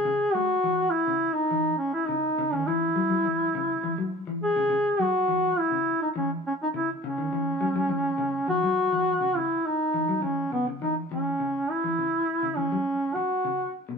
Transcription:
X:1
M:4/4
L:1/16
Q:1/4=103
K:C#m
V:1 name="Duduk"
G2 F4 E3 D3 C E D2- | D C E8- E2 z2 G2- | G2 F4 E3 D C2 C D E2 | C8- C2 F6 |
E2 D4 C2 B,2 D2 C4 | E6 C4 F4 z2 |]
V:2 name="Clean electric guitar" clef=bass
C,2 G,2 E,2 z C,2 z E,2 z2 C,2 | C, D, E,2 F, F, E,2 C,2 E, F,2 E,2 C, | C,2 F,2 E,2 z C,2 z E,2 z2 C,2 | C, D, E,2 F, F, E,2 C,2 E, F,2 E,2 C, |
C,2 z2 E, F, E,2 C, C, E,2 E,2 C,2 | z E, C,2 z C, E, F,2 z3 C,2 z B,, |]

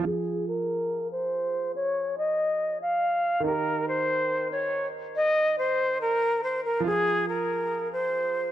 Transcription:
X:1
M:4/4
L:1/8
Q:1/4=141
K:Fm
V:1 name="Flute"
A2 B3 c3 | d2 e3 f3 | B2 c3 d3 | e2 c2 B2 c B |
A2 B3 c3 |]
V:2 name="Grand piano"
[F,FA]8- | [F,FA]8 | [E,EGB]8- | [E,EGB]8 |
[F,FA]8 |]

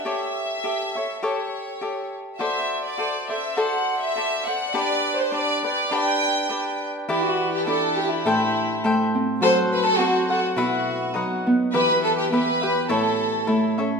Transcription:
X:1
M:2/4
L:1/16
Q:"Swing" 1/4=103
K:G
V:1 name="Cavaquinho"
[GA^ce]4 [GAce]2 [Ace]2 | [GA^ce]4 [GAce]4 | [FAcd]4 [FAcd]2 [Acd]2 | [FAcd]4 [FAcd]2 [Acd]2 |
[DGBd]4 [DGBd]2 [GBd]2 | [DGBd]4 [DGBd]4 | [K:Em] [EGBd]4 [EGBd]4 | [Aceg]4 [Aceg]4 |
[FAcf]4 [FAcf]2 [Acf]2 | [EBef]4 [^DB^df]4 | [EGBe]4 [EGBe]2 [GBe]2 | [EA^ce]4 [EAce]2 [Ace]2 |]
V:2 name="Violin section"
e8 | ^c6 z2 | e3 d3 e2 | f3 e3 f2 |
d3 c d2 d2 | g6 z2 | [K:Em] E F2 G A2 G E- | E4- E z3 |
c2 B A F2 F2 | F6 z2 | B2 A G B4 | A6 z2 |]
V:3 name="Harp"
z8 | z8 | z8 | z8 |
z8 | z8 | [K:Em] E,2 z2 D2 G2 | A,,2 z2 A,2 C2 |
F,2 z2 C2 A2 | B,,2 z2 F,2 B,2 | E,2 z2 B,2 G2 | A,,2 z2 A,2 ^C2 |]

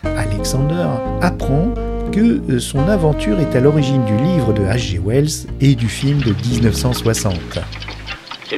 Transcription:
X:1
M:4/4
L:1/8
Q:"Swing 16ths" 1/4=88
K:Fm
V:1 name="Tine electric piano"
z [F,B,EA] z [F,B,EA]3 [F,B,EA] z | z2 [F,B,EA] z2 [F,B,EF] z2 | z3 [F,B,EA]3 z2 |]
V:2 name="Tenor saxophone"
E C3 B, B,2 z | C E2 C4 z | z8 |]
V:3 name="Upright bass" clef=bass
F,,,2 G,,, A,,, G,,,2 B,,,2 | F,,,2 A,,, B,,, C,,2 A,,, =B,,, | B,,,2 C,, D,, B,,,2 A,,,2 |]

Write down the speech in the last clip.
Alexander, apprend que son aventure est à l'origine du livre de H.G. Wells et du film de 1960. C'est